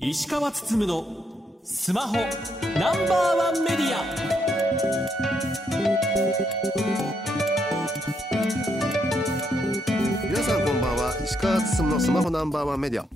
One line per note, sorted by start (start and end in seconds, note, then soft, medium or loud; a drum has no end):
1.83 12.24 F#5 medium
1.83 shaker soft
2.00 shaker soft
2.14 2.30 C#4 medium
2.31 shaker medium
2.45 shaker soft
2.62 2.75 E4 medium
2.62 shaker soft
2.76 2.92 E5 medium
2.93 3.06 C#5 medium
2.93 shaker medium
3.07 shaker soft
3.24 shaker soft
3.55 shaker medium
3.68 3.85 C#4 medium
3.68 shaker soft
3.86 shaker soft
4.17 4.30 E4 medium
4.17 shaker medium
4.30 4.47 E5 medium
4.30 shaker soft
4.48 4.61 C#5 medium
4.48 shaker soft
4.79 shaker medium
4.92 shaker medium
5.10 shaker soft
5.23 5.40 C#4 medium
5.41 shaker medium
5.54 shaker soft
5.71 5.84 E4 medium
5.71 shaker soft
5.85 6.02 E5 medium
6.02 6.15 C#5 medium
6.02 shaker medium
6.16 shaker medium
6.34 shaker soft
6.65 shaker medium
6.78 6.94 A3 medium
6.78 shaker soft
6.95 shaker soft
7.26 7.39 D4 medium
7.26 shaker medium
7.40 7.56 D5 medium
7.40 shaker medium
7.57 7.70 A4 medium
7.57 shaker soft
7.88 shaker medium
8.02 shaker soft
8.19 shaker soft
8.33 8.49 A3 medium
8.50 shaker medium
8.64 shaker soft
8.81 8.94 D4 medium
8.81 shaker soft
8.94 9.11 D5 medium
9.11 9.24 A4 medium
9.11 shaker medium
9.26 shaker medium
9.43 shaker soft
9.74 shaker medium
9.87 10.04 A3 medium
9.87 shaker medium
10.05 shaker soft
10.36 10.48 D4 medium
10.36 shaker medium
10.49 10.65 D5 medium
10.49 shaker soft
10.66 10.79 A4 medium
10.66 shaker soft
10.98 shaker medium
11.11 shaker soft
11.28 shaker soft
11.42 11.58 A3 medium
11.59 shaker medium
11.72 12.24 F#3 medium
11.72 12.24 B3 medium
11.72 12.24 D4 medium
11.72 12.24 B4 medium
11.72 kick loud
11.72 shaker medium
11.90 shaker soft
12.04 12.20 B3 medium
12.21 shaker medium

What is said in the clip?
石川つつむのスマホナンバーワンメディア。皆さんこんばんは。石川つつむのスマホナンバーワンメディア。